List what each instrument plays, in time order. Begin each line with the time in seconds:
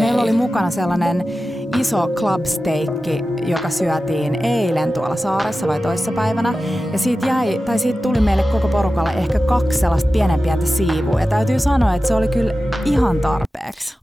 Already playing: ambient pad G#3 A3 C#4
0.14 kalimba C#5
0.82 ambient pad C3 C#3 D#4 F4
1.05 kalimba C#5
1.74 clap
1.97 kalimba C5
2.88 kalimba D#5
3.57 clap
3.80 kalimba C#5
4.49 ambient pad G#2 F#3 C4 A#4
4.71 kalimba C5
5.40 clap
5.64 kalimba A#4
6.32 ambient pad A2 G#3 C#4 B4
6.54 kalimba D#5
7.23 clap
7.47 kalimba C#5
8.15 808-style bass C#2, ambient pad C3 C#3 D#4 F4, kick, crash
8.38 kalimba C#5
9.07 808-style bass F2, clap
9.18 808-style bass C#2
9.30 808-style bass C#2, kalimba C5, kick
9.76 808-style bass C#2, kick
9.98 808-style bass C#2, kick
10.21 kalimba D#5
10.90 clap
11.13 808-style bass G#2, kalimba C#5, kick
11.59 808-style bass C#2, kick
11.81 808-style bass G#1, ambient pad F#3 G#3, kick
12.04 kalimba C5
12.73 clap
12.96 808-style bass G#1, kalimba A#4, kick
13.42 808-style bass G#1, kick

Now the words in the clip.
Meillä oli mukana sellainen iso clubsteikki, joka syötiin eilen tuolla saaressa vai toissapäivänä. Mm. Ja siitä jäi, tai siitä tuli meille koko porukalle ehkä kaksi sellaista pienenpientä siivua. Ja täytyy sanoa, että se oli kyllä ihan tarpeeksi.